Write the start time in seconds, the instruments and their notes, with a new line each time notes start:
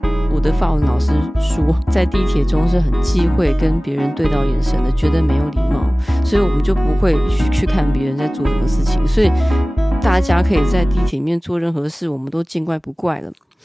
0.03 sub bass E1, synth keys F#3 G#3 D#4 E4, alto saxophone G#4
0.44 synth keys F#3 G#3 D#4 E4, alto saxophone F#4
0.82 sub bass C#2, synth keys G#3 B3 C#4 E4, alto saxophone G#4
1.08 synth keys G#3 B3 C#4 E4
1.34 sub bass G#1, alto saxophone E4
1.50 synth keys G#3 B3 C#4 E4
1.61 sub bass B1
1.87 sub bass C#2, synth keys G#3 B3 C#4 E4
2.13 sub bass F#1, synth keys G#3 B3 E4 F#4, alto saxophone G#4
2.55 synth keys G#3 B3 E4 F#4, alto saxophone F#4
2.92 synth keys G#3 B3 E4 F#4, alto saxophone G#4
3.07 sub bass G#1
3.18 sub bass B1, synth keys G#3 B3 C#4 D#4
3.45 sub bass F#1, alto saxophone D#4
3.60 synth keys G#3 B3 C#4 D#4
3.97 synth keys G#3 B3 C#4 D#4, alto saxophone F#4
4.24 sub bass E1, synth keys F#3 G#3 D#4 E4, alto saxophone G#4
4.65 synth keys F#3 G#3 D#4 E4, alto saxophone F#4
5.03 sub bass C#2, synth keys G#3 B3 C#4 E4, alto saxophone G#4
5.29 synth keys G#3 B3 C#4 E4
5.56 sub bass G#1, alto saxophone E4
5.70 synth keys G#3 B3 C#4 E4
5.82 sub bass B1
6.08 sub bass C#2, synth keys G#3 B3 C#4 E4
6.34 sub bass F#1, synth keys G#3 B3 E4 F#4, alto saxophone G#4
6.76 synth keys G#3 B3 E4 F#4, alto saxophone F#4
7.13 synth keys G#3 B3 E4 F#4, alto saxophone G#4
7.29 sub bass G#1
7.39 sub bass B1, synth keys G#3 B3 C#4 D#4
7.66 sub bass F#1, alto saxophone D#4
7.81 synth keys G#3 B3 C#4 D#4
8.18 synth keys G#3 B3 C#4 D#4, alto saxophone F#4
8.44 sub bass E1, synth keys F#3 G#3 D#4 E4, alto saxophone G#4
8.86 synth keys F#3 G#3 D#4 E4, alto saxophone F#4
9.24 sub bass C#2, synth keys G#3 B3 C#4 E4, alto saxophone F#4
9.40 alto saxophone E4
9.50 synth keys G#3 B3 C#4 E4, alto saxophone G#4
9.77 sub bass G#1, alto saxophone E4
9.91 synth keys G#3 B3 C#4 E4
10.03 sub bass B1, alto saxophone C#4
10.29 sub bass C#2, synth keys G#3 B3 C#4 E4
10.55 sub bass F#1, synth keys G#3 B3 E4 F#4, alto saxophone G#4
10.97 synth keys G#3 B3 E4 F#4, alto saxophone F#4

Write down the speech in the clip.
我的法文老师说， 在地铁中是很忌讳跟别人对到眼神的，觉得没有礼貌，所以我们就不会去去看别人在做什么事情。所以大家可以在地铁里面做任何事，我们都见怪不怪了。